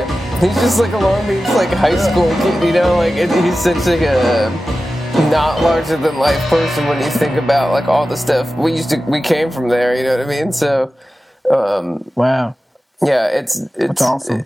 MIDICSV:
0, 0, Header, 1, 6, 480
1, 0, Start_track
1, 0, Key_signature, 5, "major"
1, 0, Tempo, 456969
1, 92, Time_signature, 4, 2, 24, 8
1, 13532, End_track
2, 0, Start_track
2, 0, Title_t, "Clean electric guitar"
2, 0, Program_c, 0, 27
2, 0, Note_on_c, 0, 71, 89
2, 1523, Note_on_c, 0, 78, 103
2, 1593, Note_off_c, 0, 71, 0
2, 1775, Note_off_c, 0, 78, 0
2, 1783, Note_on_c, 0, 77, 97
2, 1997, Note_off_c, 0, 77, 0
2, 2002, Note_on_c, 0, 78, 114
2, 2453, Note_off_c, 0, 78, 0
2, 2752, Note_on_c, 0, 75, 112
2, 2989, Note_off_c, 0, 75, 0
2, 2989, Note_on_c, 0, 73, 110
2, 3535, Note_off_c, 0, 73, 0
2, 3535, Note_on_c, 0, 71, 110
2, 3698, Note_off_c, 0, 71, 0
2, 3702, Note_on_c, 0, 71, 84
2, 5577, Note_off_c, 0, 71, 0
2, 5852, Note_on_c, 0, 75, 87
2, 5987, Note_off_c, 0, 75, 0
2, 6571, Note_on_c, 0, 75, 90
2, 11227, Note_off_c, 0, 75, 0
2, 13532, End_track
3, 0, Start_track
3, 0, Title_t, "Overdriven electric guitar"
3, 0, Program_c, 1, 29
3, 0, Note_on_c, 1, 59, 71
3, 0, Note_on_c, 1, 61, 73
3, 94, Note_on_c, 1, 47, 94
3, 105, Note_on_c, 1, 54, 115
3, 109, Note_off_c, 1, 59, 0
3, 113, Note_off_c, 1, 61, 0
3, 113, Note_on_c, 1, 59, 108
3, 125, Note_on_c, 1, 61, 99
3, 329, Note_off_c, 1, 61, 0
3, 341, Note_on_c, 1, 61, 68
3, 356, Note_off_c, 1, 59, 0
3, 360, Note_on_c, 1, 59, 76
3, 369, Note_off_c, 1, 54, 0
3, 374, Note_on_c, 1, 54, 64
3, 567, Note_off_c, 1, 47, 0
3, 579, Note_on_c, 1, 47, 76
3, 591, Note_off_c, 1, 54, 0
3, 595, Note_on_c, 1, 54, 77
3, 598, Note_off_c, 1, 61, 0
3, 600, Note_off_c, 1, 59, 0
3, 604, Note_on_c, 1, 59, 83
3, 610, Note_on_c, 1, 61, 83
3, 801, Note_off_c, 1, 61, 0
3, 814, Note_on_c, 1, 61, 71
3, 826, Note_off_c, 1, 59, 0
3, 830, Note_on_c, 1, 59, 63
3, 845, Note_off_c, 1, 54, 0
3, 849, Note_on_c, 1, 54, 59
3, 1041, Note_off_c, 1, 47, 0
3, 1054, Note_on_c, 1, 47, 99
3, 1068, Note_off_c, 1, 54, 0
3, 1072, Note_on_c, 1, 54, 94
3, 1076, Note_off_c, 1, 59, 0
3, 1078, Note_off_c, 1, 61, 0
3, 1080, Note_on_c, 1, 59, 113
3, 1090, Note_on_c, 1, 61, 116
3, 1277, Note_off_c, 1, 61, 0
3, 1290, Note_on_c, 1, 61, 62
3, 1303, Note_off_c, 1, 59, 0
3, 1307, Note_on_c, 1, 59, 68
3, 1319, Note_off_c, 1, 54, 0
3, 1323, Note_on_c, 1, 54, 63
3, 1523, Note_off_c, 1, 47, 0
3, 1536, Note_on_c, 1, 47, 71
3, 1540, Note_off_c, 1, 54, 0
3, 1545, Note_on_c, 1, 54, 61
3, 1552, Note_off_c, 1, 61, 0
3, 1553, Note_off_c, 1, 59, 0
3, 1557, Note_on_c, 1, 59, 78
3, 1564, Note_on_c, 1, 61, 81
3, 1759, Note_off_c, 1, 61, 0
3, 1771, Note_on_c, 1, 61, 82
3, 1787, Note_off_c, 1, 59, 0
3, 1791, Note_on_c, 1, 59, 73
3, 1802, Note_off_c, 1, 54, 0
3, 1806, Note_on_c, 1, 54, 66
3, 1998, Note_off_c, 1, 61, 0
3, 2000, Note_off_c, 1, 47, 0
3, 2006, Note_on_c, 1, 44, 90
3, 2015, Note_on_c, 1, 51, 102
3, 2018, Note_off_c, 1, 54, 0
3, 2022, Note_on_c, 1, 56, 101
3, 2025, Note_off_c, 1, 59, 0
3, 2029, Note_on_c, 1, 59, 95
3, 2034, Note_on_c, 1, 63, 98
3, 2248, Note_off_c, 1, 63, 0
3, 2253, Note_on_c, 1, 63, 78
3, 2264, Note_off_c, 1, 59, 0
3, 2268, Note_on_c, 1, 59, 66
3, 2271, Note_off_c, 1, 56, 0
3, 2284, Note_on_c, 1, 56, 58
3, 2477, Note_off_c, 1, 51, 0
3, 2490, Note_off_c, 1, 44, 0
3, 2490, Note_on_c, 1, 51, 80
3, 2493, Note_off_c, 1, 56, 0
3, 2505, Note_on_c, 1, 56, 72
3, 2511, Note_off_c, 1, 59, 0
3, 2515, Note_on_c, 1, 59, 83
3, 2516, Note_off_c, 1, 63, 0
3, 2521, Note_on_c, 1, 63, 83
3, 2730, Note_off_c, 1, 63, 0
3, 2734, Note_on_c, 1, 63, 76
3, 2746, Note_off_c, 1, 59, 0
3, 2750, Note_off_c, 1, 56, 0
3, 2750, Note_on_c, 1, 59, 64
3, 2763, Note_on_c, 1, 56, 56
3, 2967, Note_off_c, 1, 51, 0
3, 2970, Note_on_c, 1, 44, 100
3, 2976, Note_off_c, 1, 56, 0
3, 2979, Note_on_c, 1, 51, 107
3, 2989, Note_on_c, 1, 56, 108
3, 2991, Note_off_c, 1, 59, 0
3, 2995, Note_on_c, 1, 59, 110
3, 2998, Note_off_c, 1, 63, 0
3, 3002, Note_on_c, 1, 63, 116
3, 3209, Note_off_c, 1, 63, 0
3, 3213, Note_on_c, 1, 63, 72
3, 3227, Note_off_c, 1, 59, 0
3, 3231, Note_off_c, 1, 56, 0
3, 3231, Note_on_c, 1, 59, 60
3, 3244, Note_on_c, 1, 56, 64
3, 3436, Note_off_c, 1, 51, 0
3, 3448, Note_on_c, 1, 51, 70
3, 3449, Note_off_c, 1, 56, 0
3, 3452, Note_off_c, 1, 44, 0
3, 3461, Note_on_c, 1, 56, 72
3, 3467, Note_off_c, 1, 59, 0
3, 3472, Note_on_c, 1, 59, 77
3, 3474, Note_off_c, 1, 63, 0
3, 3478, Note_on_c, 1, 63, 79
3, 3688, Note_off_c, 1, 63, 0
3, 3692, Note_on_c, 1, 63, 67
3, 3703, Note_off_c, 1, 59, 0
3, 3708, Note_on_c, 1, 59, 64
3, 3709, Note_off_c, 1, 56, 0
3, 3722, Note_on_c, 1, 56, 61
3, 3917, Note_off_c, 1, 51, 0
3, 3929, Note_on_c, 1, 47, 96
3, 3933, Note_off_c, 1, 56, 0
3, 3941, Note_on_c, 1, 51, 102
3, 3952, Note_off_c, 1, 59, 0
3, 3953, Note_on_c, 1, 54, 101
3, 3957, Note_on_c, 1, 59, 103
3, 3959, Note_off_c, 1, 63, 0
3, 3963, Note_on_c, 1, 63, 101
3, 4164, Note_off_c, 1, 63, 0
3, 4177, Note_on_c, 1, 63, 85
3, 4179, Note_off_c, 1, 59, 0
3, 4192, Note_on_c, 1, 59, 70
3, 4198, Note_off_c, 1, 54, 0
3, 4210, Note_on_c, 1, 54, 58
3, 4400, Note_off_c, 1, 51, 0
3, 4411, Note_off_c, 1, 47, 0
3, 4411, Note_off_c, 1, 54, 0
3, 4413, Note_on_c, 1, 51, 73
3, 4418, Note_off_c, 1, 59, 0
3, 4424, Note_on_c, 1, 54, 78
3, 4426, Note_off_c, 1, 63, 0
3, 4430, Note_on_c, 1, 59, 78
3, 4439, Note_on_c, 1, 63, 83
3, 4643, Note_off_c, 1, 63, 0
3, 4656, Note_on_c, 1, 63, 78
3, 4665, Note_off_c, 1, 59, 0
3, 4673, Note_off_c, 1, 54, 0
3, 4677, Note_on_c, 1, 59, 57
3, 4686, Note_on_c, 1, 54, 62
3, 4882, Note_off_c, 1, 51, 0
3, 4885, Note_on_c, 1, 47, 100
3, 4890, Note_off_c, 1, 54, 0
3, 4895, Note_off_c, 1, 59, 0
3, 4895, Note_on_c, 1, 51, 101
3, 4902, Note_on_c, 1, 54, 106
3, 4903, Note_off_c, 1, 63, 0
3, 4908, Note_on_c, 1, 59, 110
3, 4915, Note_on_c, 1, 63, 99
3, 5126, Note_off_c, 1, 63, 0
3, 5138, Note_on_c, 1, 63, 69
3, 5147, Note_off_c, 1, 59, 0
3, 5157, Note_off_c, 1, 54, 0
3, 5159, Note_on_c, 1, 59, 60
3, 5169, Note_on_c, 1, 54, 52
3, 5367, Note_off_c, 1, 51, 0
3, 5370, Note_off_c, 1, 47, 0
3, 5378, Note_off_c, 1, 54, 0
3, 5379, Note_on_c, 1, 51, 72
3, 5388, Note_off_c, 1, 59, 0
3, 5390, Note_on_c, 1, 54, 63
3, 5398, Note_off_c, 1, 63, 0
3, 5401, Note_on_c, 1, 59, 72
3, 5411, Note_on_c, 1, 63, 79
3, 5605, Note_off_c, 1, 63, 0
3, 5618, Note_off_c, 1, 59, 0
3, 5618, Note_on_c, 1, 63, 71
3, 5630, Note_on_c, 1, 59, 70
3, 5632, Note_off_c, 1, 54, 0
3, 5645, Note_on_c, 1, 54, 61
3, 5842, Note_off_c, 1, 63, 0
3, 5843, Note_off_c, 1, 51, 0
3, 5848, Note_off_c, 1, 59, 0
3, 5855, Note_off_c, 1, 54, 0
3, 5860, Note_on_c, 1, 47, 94
3, 5876, Note_on_c, 1, 54, 93
3, 5887, Note_on_c, 1, 59, 95
3, 5899, Note_on_c, 1, 63, 111
3, 6546, Note_off_c, 1, 47, 0
3, 6546, Note_off_c, 1, 54, 0
3, 6546, Note_off_c, 1, 59, 0
3, 6546, Note_off_c, 1, 63, 0
3, 6569, Note_on_c, 1, 47, 86
3, 6584, Note_on_c, 1, 54, 97
3, 6600, Note_on_c, 1, 59, 98
3, 6610, Note_on_c, 1, 63, 100
3, 11268, Note_off_c, 1, 47, 0
3, 11276, Note_off_c, 1, 54, 0
3, 11284, Note_off_c, 1, 59, 0
3, 11289, Note_off_c, 1, 63, 0
3, 13532, End_track
4, 0, Start_track
4, 0, Title_t, "Overdriven electric guitar"
4, 0, Program_c, 2, 29
4, 829, Note_on_c, 2, 47, 68
4, 1501, Note_off_c, 2, 47, 0
4, 2746, Note_on_c, 2, 51, 73
4, 2750, Note_on_c, 2, 44, 81
4, 3431, Note_off_c, 2, 44, 0
4, 3438, Note_off_c, 2, 51, 0
4, 3444, Note_on_c, 2, 44, 82
4, 3914, Note_off_c, 2, 44, 0
4, 4672, Note_on_c, 2, 51, 81
4, 4676, Note_on_c, 2, 47, 65
4, 5355, Note_off_c, 2, 47, 0
4, 5360, Note_off_c, 2, 51, 0
4, 5367, Note_on_c, 2, 47, 79
4, 5826, Note_off_c, 2, 47, 0
4, 5849, Note_on_c, 2, 51, 92
4, 6535, Note_off_c, 2, 51, 0
4, 6574, Note_on_c, 2, 51, 93
4, 11271, Note_off_c, 2, 51, 0
4, 13532, End_track
5, 0, Start_track
5, 0, Title_t, "Picked electric bass"
5, 0, Program_c, 3, 34
5, 95, Note_on_c, 3, 35, 112
5, 286, Note_off_c, 3, 35, 0
5, 334, Note_on_c, 3, 42, 115
5, 911, Note_off_c, 3, 42, 0
5, 1054, Note_on_c, 3, 35, 90
5, 1823, Note_off_c, 3, 35, 0
5, 2012, Note_on_c, 3, 32, 119
5, 2205, Note_off_c, 3, 32, 0
5, 2253, Note_on_c, 3, 39, 107
5, 2831, Note_off_c, 3, 39, 0
5, 2977, Note_on_c, 3, 32, 87
5, 3745, Note_off_c, 3, 32, 0
5, 3939, Note_on_c, 3, 35, 107
5, 4129, Note_off_c, 3, 35, 0
5, 4179, Note_on_c, 3, 42, 109
5, 4754, Note_off_c, 3, 42, 0
5, 4905, Note_on_c, 3, 35, 81
5, 5671, Note_off_c, 3, 35, 0
5, 5867, Note_on_c, 3, 35, 99
5, 5995, Note_off_c, 3, 35, 0
5, 6581, Note_on_c, 3, 35, 99
5, 11232, Note_off_c, 3, 35, 0
5, 13532, End_track
6, 0, Start_track
6, 0, Title_t, "Drums"
6, 84, Note_on_c, 9, 46, 65
6, 92, Note_on_c, 9, 36, 114
6, 96, Note_on_c, 9, 54, 86
6, 189, Note_off_c, 9, 46, 0
6, 197, Note_off_c, 9, 36, 0
6, 201, Note_off_c, 9, 54, 0
6, 334, Note_on_c, 9, 36, 90
6, 334, Note_on_c, 9, 54, 84
6, 439, Note_off_c, 9, 36, 0
6, 439, Note_off_c, 9, 54, 0
6, 570, Note_on_c, 9, 54, 112
6, 573, Note_on_c, 9, 46, 63
6, 585, Note_on_c, 9, 38, 118
6, 676, Note_off_c, 9, 54, 0
6, 678, Note_off_c, 9, 46, 0
6, 690, Note_off_c, 9, 38, 0
6, 813, Note_on_c, 9, 54, 86
6, 918, Note_off_c, 9, 54, 0
6, 1055, Note_on_c, 9, 46, 72
6, 1056, Note_on_c, 9, 36, 127
6, 1160, Note_off_c, 9, 46, 0
6, 1161, Note_off_c, 9, 36, 0
6, 1532, Note_on_c, 9, 54, 116
6, 1540, Note_on_c, 9, 46, 69
6, 1551, Note_on_c, 9, 38, 119
6, 1637, Note_off_c, 9, 54, 0
6, 1645, Note_off_c, 9, 46, 0
6, 1656, Note_off_c, 9, 38, 0
6, 1775, Note_on_c, 9, 36, 92
6, 1780, Note_on_c, 9, 54, 86
6, 1880, Note_off_c, 9, 36, 0
6, 1885, Note_off_c, 9, 54, 0
6, 2010, Note_on_c, 9, 46, 75
6, 2014, Note_on_c, 9, 54, 79
6, 2015, Note_on_c, 9, 36, 110
6, 2115, Note_off_c, 9, 46, 0
6, 2119, Note_off_c, 9, 54, 0
6, 2120, Note_off_c, 9, 36, 0
6, 2254, Note_on_c, 9, 54, 85
6, 2255, Note_on_c, 9, 36, 88
6, 2359, Note_off_c, 9, 54, 0
6, 2360, Note_off_c, 9, 36, 0
6, 2387, Note_on_c, 9, 38, 36
6, 2492, Note_off_c, 9, 38, 0
6, 2493, Note_on_c, 9, 46, 66
6, 2493, Note_on_c, 9, 54, 114
6, 2505, Note_on_c, 9, 38, 120
6, 2598, Note_off_c, 9, 46, 0
6, 2598, Note_off_c, 9, 54, 0
6, 2610, Note_off_c, 9, 38, 0
6, 2739, Note_on_c, 9, 54, 92
6, 2844, Note_off_c, 9, 54, 0
6, 2978, Note_on_c, 9, 36, 124
6, 2979, Note_on_c, 9, 46, 71
6, 3083, Note_off_c, 9, 36, 0
6, 3084, Note_off_c, 9, 46, 0
6, 3454, Note_on_c, 9, 46, 65
6, 3457, Note_on_c, 9, 54, 121
6, 3465, Note_on_c, 9, 38, 126
6, 3559, Note_off_c, 9, 46, 0
6, 3562, Note_off_c, 9, 54, 0
6, 3570, Note_off_c, 9, 38, 0
6, 3694, Note_on_c, 9, 54, 79
6, 3700, Note_on_c, 9, 36, 93
6, 3799, Note_off_c, 9, 54, 0
6, 3805, Note_off_c, 9, 36, 0
6, 3935, Note_on_c, 9, 54, 77
6, 3937, Note_on_c, 9, 46, 67
6, 3939, Note_on_c, 9, 36, 119
6, 4040, Note_off_c, 9, 54, 0
6, 4042, Note_off_c, 9, 46, 0
6, 4044, Note_off_c, 9, 36, 0
6, 4177, Note_on_c, 9, 54, 82
6, 4180, Note_on_c, 9, 36, 91
6, 4282, Note_off_c, 9, 54, 0
6, 4285, Note_off_c, 9, 36, 0
6, 4299, Note_on_c, 9, 54, 27
6, 4320, Note_on_c, 9, 38, 33
6, 4404, Note_off_c, 9, 54, 0
6, 4411, Note_on_c, 9, 54, 101
6, 4425, Note_off_c, 9, 38, 0
6, 4429, Note_on_c, 9, 46, 61
6, 4440, Note_on_c, 9, 38, 123
6, 4516, Note_off_c, 9, 54, 0
6, 4534, Note_off_c, 9, 46, 0
6, 4545, Note_off_c, 9, 38, 0
6, 4661, Note_on_c, 9, 54, 82
6, 4766, Note_off_c, 9, 54, 0
6, 4904, Note_on_c, 9, 36, 114
6, 4908, Note_on_c, 9, 46, 61
6, 5009, Note_off_c, 9, 36, 0
6, 5013, Note_off_c, 9, 46, 0
6, 5258, Note_on_c, 9, 54, 25
6, 5363, Note_off_c, 9, 54, 0
6, 5375, Note_on_c, 9, 54, 101
6, 5387, Note_on_c, 9, 46, 68
6, 5398, Note_on_c, 9, 38, 127
6, 5480, Note_off_c, 9, 54, 0
6, 5492, Note_off_c, 9, 46, 0
6, 5503, Note_off_c, 9, 38, 0
6, 5617, Note_on_c, 9, 54, 63
6, 5623, Note_on_c, 9, 36, 86
6, 5722, Note_off_c, 9, 54, 0
6, 5728, Note_off_c, 9, 36, 0
6, 5736, Note_on_c, 9, 54, 25
6, 5841, Note_off_c, 9, 54, 0
6, 5853, Note_on_c, 9, 54, 81
6, 5865, Note_on_c, 9, 36, 117
6, 5880, Note_on_c, 9, 38, 92
6, 5958, Note_off_c, 9, 54, 0
6, 5970, Note_off_c, 9, 36, 0
6, 5985, Note_off_c, 9, 38, 0
6, 6573, Note_on_c, 9, 54, 91
6, 6583, Note_on_c, 9, 36, 117
6, 6589, Note_on_c, 9, 49, 101
6, 6678, Note_off_c, 9, 54, 0
6, 6688, Note_off_c, 9, 36, 0
6, 6694, Note_off_c, 9, 49, 0
6, 13532, End_track
0, 0, End_of_file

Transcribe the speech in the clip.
like- he's just like a Long Beach like high Yeah. school kid. You know, like it, he's such like a not larger than life person when you think about like all the stuff we used to. We came from there. You know what I mean? So. Um, Wow. Yeah, it's it's awesome.